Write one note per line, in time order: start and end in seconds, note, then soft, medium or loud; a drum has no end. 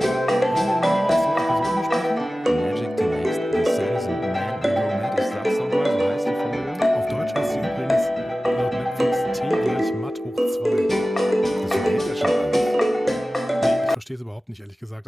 0.00 1.07 C3 medium
0.00 0.13 E4 medium
0.00 0.14 G4 medium
0.00 0.28 G4 medium
0.00 0.12 C5 medium
0.00 0.27 C5 medium
0.00 0.15 E5 medium
0.00 0.12 G5 medium
0.00 bombo low medium
0.00 shaker medium
0.13 0.27 E4 soft
0.13 0.28 C5 medium
0.13 0.28 G5 soft
0.28 0.55 G3 medium
0.28 0.41 E4 medium
0.28 0.43 B4 medium
0.28 0.41 C5 medium
0.28 0.42 E5 medium
0.28 0.40 G5 medium
0.28 0.42 G5 medium
0.28 bombo rim medium
0.28 shaker medium
0.41 0.54 E4 soft
0.41 0.55 C5 medium
0.41 0.80 C5 medium
0.41 0.55 G5 soft
0.41 0.80 A5 medium
0.55 0.68 E4 medium
0.55 0.82 E4 medium
0.55 0.67 C5 medium
0.55 0.69 E5 medium
0.55 0.67 G5 medium
0.55 bombo low medium
0.55 shaker loud
0.68 0.82 E4 soft
0.68 0.82 C5 soft
0.68 0.82 G5 medium
0.82 1.09 G3 medium
0.82 0.95 E4 medium
0.82 0.95 G4 medium
0.82 0.94 C5 medium
0.82 1.08 D5 medium
0.82 0.95 E5 medium
0.82 0.94 G5 medium
0.82 1.09 B5 medium
0.82 bombo rim soft
0.82 shaker medium
0.95 1.08 E4 medium
0.95 1.07 G4 medium
0.95 1.09 C5 medium
0.95 1.08 E5 medium
0.95 1.09 G5 medium
1.09 2.16 E3 medium
1.09 1.23 E4 medium
1.09 1.23 G4 medium
1.09 1.23 B4 medium
1.09 1.23 E5 medium
1.09 1.87 E5 medium
1.09 1.22 G5 medium
1.09 1.88 B5 medium
1.09 bombo low medium
1.09 shaker medium
1.23 1.34 E4 soft
1.23 1.35 B4 soft
1.23 1.36 G5 soft
1.35 1.64 B3 soft
1.35 1.49 E4 medium
1.35 1.48 B4 medium
1.35 1.50 E5 medium
1.35 1.48 G5 medium
1.35 bombo rim medium
1.35 shaker medium
1.49 1.61 E4 soft
1.49 1.62 B4 soft
1.49 1.62 G5 medium
1.49 bombo low medium
1.62 1.76 E4 medium
1.62 1.91 G4 medium
1.62 1.76 B4 medium
1.62 1.77 E5 medium
1.62 1.75 G5 medium
1.62 bombo low medium
1.62 shaker medium
1.76 1.89 E4 soft
1.76 1.89 B4 medium
1.76 1.90 G5 medium
1.90 2.18 B3 medium
1.90 2.03 E4 medium
1.90 2.03 G4 medium
1.90 2.02 B4 medium
1.90 2.03 E5 medium
1.90 2.02 G5 medium
1.90 bombo rim medium
1.90 shaker medium
2.03 2.18 E4 medium
2.03 2.18 G4 medium
2.03 2.16 B4 medium
2.03 2.16 E5 medium
2.03 2.17 G5 medium
2.16 2.72 D3 medium
2.16 2.31 A4 medium
2.16 2.30 D5 medium
2.16 2.28 F#5 medium
2.29 2.43 D5 soft
2.29 2.44 F#5 soft
2.44 2.90 A3 soft
2.44 2.90 D4 soft
2.44 2.90 F#4 medium
2.44 2.58 A4 medium
2.44 2.96 B4 medium
2.44 2.57 D5 medium
2.44 2.56 F#5 medium
2.58 2.70 A4 soft
2.58 2.71 D5 medium
2.58 2.72 F#5 medium
2.71 3.26 A2 medium
2.71 2.86 A4 medium
2.71 2.86 D5 medium
2.71 2.84 F#5 medium
2.85 2.98 D5 soft
2.85 2.99 F#5 medium
2.98 3.22 A3 soft
2.98 3.22 D4 soft
2.98 3.22 F#4 medium
2.98 3.24 A4 medium
2.98 3.12 A4 medium
2.98 3.11 D5 medium
2.98 3.11 F#5 medium
3.12 3.27 A4 soft
3.12 3.26 D5 soft
3.12 3.27 F#5 medium
3.25 3.80 E3 medium
3.25 3.41 E4 medium
3.25 3.54 G4 medium
3.25 3.40 G4 medium
3.25 3.40 B4 medium
3.25 3.41 E5 medium
3.25 3.39 G5 medium
3.40 3.53 E4 soft
3.40 3.54 B4 soft
3.40 3.54 G5 medium
3.53 3.98 B3 soft
3.53 3.66 E4 medium
3.53 3.98 E4 soft
3.53 3.98 G4 soft
3.53 3.63 A4 medium
3.53 3.66 B4 medium
3.53 3.67 E5 medium
3.53 3.67 G5 medium
3.66 3.81 E4 soft
3.66 3.82 G4 soft
3.66 3.81 B4 medium
3.66 3.82 B4 medium
3.66 3.69 D5 medium
3.66 3.80 E5 medium
3.66 3.82 G5 medium
3.81 4.35 B2 medium
3.81 3.95 E4 medium
3.81 4.19 G4 medium
3.81 3.95 B4 medium
3.81 3.95 E5 medium
3.81 3.94 G5 medium
3.95 4.09 E4 soft
3.95 4.09 B4 soft
3.95 4.09 G5 soft
4.08 4.30 B3 soft
4.08 4.31 E4 soft
4.08 4.21 E4 medium
4.08 4.31 G4 soft
4.08 4.21 B4 medium
4.08 4.22 E5 soft
4.08 4.21 G5 soft
4.22 4.33 E4 medium
4.22 4.33 G4 medium
4.22 4.35 B4 medium
4.22 4.33 E5 medium
4.22 4.34 G5 medium
4.34 4.89 C3 medium
4.34 4.47 E4 medium
4.34 4.49 G4 medium
4.34 4.47 C5 medium
4.34 4.49 E5 medium
4.34 4.46 G5 medium
4.48 4.61 E4 soft
4.48 4.61 C5 soft
4.48 4.62 G5 medium
4.61 5.07 C4 soft
4.61 4.75 E4 medium
4.61 5.08 E4 soft
4.61 5.08 G4 medium
4.61 4.75 C5 medium
4.61 5.20 D5 medium
4.61 4.75 E5 medium
4.61 4.75 G5 medium
4.76 4.88 E4 medium
4.76 4.91 G4 medium
4.76 4.88 C5 medium
4.76 4.88 E5 medium
4.76 4.89 G5 medium
4.89 5.44 G2 medium
4.89 5.03 E4 medium
4.89 5.02 C5 medium
4.89 5.03 E5 medium
4.89 5.02 G5 medium
5.03 5.15 E4 soft
5.03 5.16 C5 medium
5.03 5.16 G5 soft
5.16 5.40 C4 medium
5.16 5.30 E4 medium
5.16 5.40 E4 soft
5.16 5.40 G4 medium
5.16 5.29 C5 medium
5.16 5.46 C5 medium
5.16 5.30 E5 soft
5.16 5.30 G5 medium
5.31 5.44 E4 medium
5.31 5.43 G4 medium
5.31 5.44 C5 medium
5.31 5.44 E5 soft
5.31 5.43 G5 medium
5.44 5.98 G2 medium
5.44 5.58 G4 medium
5.44 5.73 A4 medium
5.44 5.58 B4 medium
5.44 5.57 D5 medium
5.44 5.58 G5 medium
5.44 5.56 B5 medium
5.58 5.69 B4 soft
5.58 5.70 D5 soft
5.58 5.70 B5 soft
5.70 6.16 B3 soft
5.70 6.16 D4 soft
5.70 6.16 G4 soft
5.70 5.84 B4 medium
5.70 5.86 B4 medium
5.70 5.84 D5 medium
5.70 5.84 G5 medium
5.70 5.84 B5 medium
5.85 5.99 G4 medium
5.85 5.98 B4 medium
5.85 5.98 D5 medium
5.85 5.97 G5 medium
5.85 5.99 B5 medium
5.98 6.52 D3 medium
5.98 6.12 B4 medium
5.98 6.38 B4 medium
5.98 6.11 D5 medium
5.98 6.13 G5 medium
5.98 6.10 B5 medium
6.11 6.25 B4 soft
6.11 6.26 D5 soft
6.11 6.25 B5 soft
6.25 6.48 B3 soft
6.25 6.48 D4 soft
6.25 6.48 G4 medium
6.25 6.38 B4 medium
6.25 6.38 D5 soft
6.25 6.38 G5 soft
6.25 6.38 B5 soft
6.39 6.54 G4 soft
6.39 6.53 B4 soft
6.39 6.51 D5 medium
6.39 6.52 G5 medium
6.39 6.53 B5 medium
6.53 7.06 D3 medium
6.53 6.67 A4 medium
6.53 6.67 D5 medium
6.53 6.66 F#5 medium
6.53 bombo low medium
6.67 6.78 D5 soft
6.67 6.79 F#5 soft
6.79 7.24 A3 soft
6.79 7.25 D4 soft
6.79 7.25 F#4 medium
6.79 6.92 A4 medium
6.79 6.91 D5 medium
6.79 7.38 E5 medium
6.79 6.92 F#5 medium
6.79 bombo low medium
6.93 7.06 A4 medium
6.93 7.06 D5 soft
6.93 7.06 F#5 medium
6.93 bombo low medium
7.07 7.61 A2 medium
7.07 7.21 A4 medium
7.07 7.20 D5 medium
7.07 7.19 F#5 medium
7.07 bombo low medium
7.20 7.34 D5 soft
7.20 7.35 F#5 medium
7.34 7.58 A3 soft
7.34 7.58 D4 soft
7.34 7.58 F#4 soft
7.34 7.49 A4 medium
7.34 7.49 D5 medium
7.34 7.61 D5 medium
7.34 7.49 F#5 soft
7.34 bombo rim soft
7.34 bombo low medium
7.49 7.63 A4 soft
7.49 7.63 D5 medium
7.49 7.63 F#5 medium
7.49 bombo low medium
7.62 8.16 E3 medium
7.62 7.77 E4 medium
7.62 7.76 G4 medium
7.62 7.76 B4 medium
7.62 7.77 E5 medium
7.62 7.74 G5 medium
7.62 bombo low medium
7.76 7.89 E4 soft
7.76 7.89 B4 soft
7.76 7.90 G5 medium
7.89 8.33 B3 soft
7.89 8.33 E4 soft
7.89 8.01 E4 medium
7.89 8.33 G4 soft
7.89 8.01 B4 medium
7.89 8.01 E5 medium
7.89 8.46 E5 medium
7.89 8.01 G5 medium
7.89 bombo low medium
8.02 8.16 E4 medium
8.02 8.17 G4 soft
8.02 8.16 B4 medium
8.02 8.15 E5 medium
8.02 8.16 G5 medium
8.02 bombo low medium
8.16 8.70 B2 medium
8.16 8.30 E4 medium
8.16 8.29 B4 medium
8.16 8.30 E5 medium
8.16 8.28 G5 medium
8.16 bombo low medium
8.29 8.44 E4 soft
8.29 8.44 B4 soft
8.29 8.44 G5 soft
8.44 8.66 B3 soft
8.44 8.58 E4 medium
8.44 8.67 E4 soft
8.44 8.67 G4 medium
8.44 8.58 B4 soft
8.44 8.70 B4 medium
8.44 8.58 E5 medium
8.44 8.57 G5 medium
8.44 bombo rim soft
8.44 bombo low medium
8.58 8.71 E4 medium
8.58 8.70 G4 soft
8.58 8.72 B4 medium
8.58 8.70 E5 medium
8.58 8.71 G5 medium
8.58 bombo low medium
8.71 9.25 C3 medium
8.71 8.85 E4 medium
8.71 8.85 G4 medium
8.71 8.85 C5 medium
8.71 8.85 E5 medium
8.71 8.84 G5 medium
8.71 bombo low medium
8.85 8.98 E4 soft
8.85 8.99 C5 soft
8.85 8.99 G5 soft
8.98 9.42 C4 soft
8.98 9.42 E4 soft
8.98 9.11 E4 medium
8.98 9.43 G4 soft
8.98 9.50 B4 medium
8.98 9.11 C5 medium
8.98 9.12 E5 medium
8.98 9.11 G5 medium
8.98 bombo low soft
9.12 9.26 E4 medium
9.12 9.27 G4 soft
9.12 9.26 C5 medium
9.12 9.26 E5 medium
9.12 9.26 G5 medium
9.12 bombo low medium
9.25 9.78 G2 medium
9.25 9.40 E4 medium
9.25 9.40 C5 medium
9.25 9.40 E5 medium
9.25 9.39 G5 medium
9.25 bombo low medium
9.40 9.53 E4 soft
9.40 9.54 C5 soft
9.40 9.54 G5 medium
9.51 9.74 C4 soft
9.51 9.74 E4 soft
9.51 9.67 E4 medium
9.51 9.75 G4 soft
9.51 9.65 A4 medium
9.51 9.67 E5 soft
9.51 bombo rim soft
9.51 bombo low soft
9.55 9.67 C5 medium
9.55 9.67 G5 medium
9.66 9.82 E4 medium
9.66 9.81 G4 medium
9.66 9.82 G4 medium
9.66 9.81 C5 medium
9.66 9.82 E5 soft
9.66 9.81 G5 medium
9.66 bombo low medium
9.79 10.58 E4 medium
10.38 10.65 B4 medium
10.65 10.71 A4 medium
10.72 10.78 G4 medium
10.78 10.91 A4 medium
10.89 11.95 G2 medium
10.89 11.04 G4 medium
10.89 11.19 G4 medium
10.89 11.03 B4 medium
10.89 11.03 D5 medium
10.89 11.04 G5 medium
10.89 11.02 B5 medium
10.89 bombo low medium
10.89 shaker medium
11.04 11.16 B4 soft
11.04 11.16 D5 soft
11.04 11.17 B5 soft
11.16 11.31 B4 medium
11.16 11.30 D5 medium
11.16 11.30 G5 soft
11.16 11.29 B5 medium
11.16 bombo rim soft
11.16 shaker medium
11.31 11.70 A4 medium
11.31 11.41 B4 soft
11.31 11.42 D5 soft
11.31 11.42 B5 soft
11.42 11.97 G3 soft
11.42 11.97 B3 soft
11.42 11.97 D4 medium
11.42 11.56 B4 medium
11.42 11.56 D5 medium
11.42 11.57 G5 medium
11.42 11.55 B5 medium
11.42 bombo low medium
11.42 shaker loud
11.56 11.70 B4 soft
11.56 11.70 D5 soft
11.56 11.70 B5 soft
11.70 11.84 G4 medium
11.70 11.87 G4 medium
11.70 11.83 B4 medium
11.70 11.83 D5 medium
11.70 11.84 G5 medium
11.70 11.82 B5 medium
11.70 bombo rim medium
11.70 shaker medium
11.83 11.99 G4 medium
11.83 12.21 A4 medium
11.83 11.98 B4 medium
11.83 11.96 D5 medium
11.83 11.97 G5 medium
11.83 11.98 B5 medium
11.97 13.04 D3 medium
11.97 12.11 A4 medium
11.97 12.11 D5 medium
11.97 12.09 F#5 medium
11.97 bombo low medium
11.97 shaker medium
12.10 12.24 D5 soft
12.10 12.24 F#5 soft
12.21 12.39 A4 medium
12.21 12.27 D5 medium
12.21 12.39 D5 medium
12.21 bombo rim medium
12.25 12.52 B4 medium
12.25 12.38 F#5 medium
12.25 shaker medium
12.40 12.52 D5 soft
12.40 12.53 F#5 soft
12.52 13.06 A3 medium
12.52 13.07 D4 soft
12.52 13.07 F#4 medium
12.52 12.66 A4 medium
12.52 12.73 B4 medium
12.52 12.67 D5 medium
12.52 12.65 F#5 medium
12.52 bombo low medium
12.52 shaker loud
12.66 12.80 D5 soft
12.66 12.80 F#5 medium
12.74 12.81 B4 medium
12.79 12.94 A4 medium
12.79 13.06 A4 medium
12.79 12.94 D5 medium
12.79 12.93 F#5 medium
12.79 bombo rim medium
12.79 shaker medium
12.94 13.09 A4 medium
12.94 13.08 D5 medium
12.94 13.08 F#5 medium
13.07 13.95 C3 medium
13.07 13.22 E4 medium
13.07 13.22 G4 medium
13.07 13.34 C5 loud
13.07 13.22 C5 medium
13.07 13.22 E5 medium
13.07 13.22 G5 medium
13.07 bombo low medium
13.07 shaker medium
13.23 13.35 E4 soft
13.23 13.36 C5 medium
13.23 13.36 G5 medium
13.35 13.49 E4 medium
13.35 13.49 C5 medium
13.35 13.49 E5 medium
13.35 13.48 G5 medium
13.35 bombo rim medium
13.35 shaker medium
13.49 13.63 E4 soft
13.49 13.63 C5 soft
13.49 13.62 D5 medium
13.49 13.63 G5 medium
13.61 13.95 C4 soft
13.61 13.95 E4 soft
13.61 13.77 E4 medium
13.61 13.95 G4 medium
13.61 13.77 C5 medium
13.61 13.76 E5 medium
13.61 13.75 E5 loud
13.61 13.76 G5 medium
13.61 bombo low medium
13.61 shaker medium
13.77 13.91 E4 soft
13.77 13.91 C5 medium
13.77 13.90 G5 medium
13.89 13.95 E5 medium
13.89 bombo rim medium
13.89 shaker medium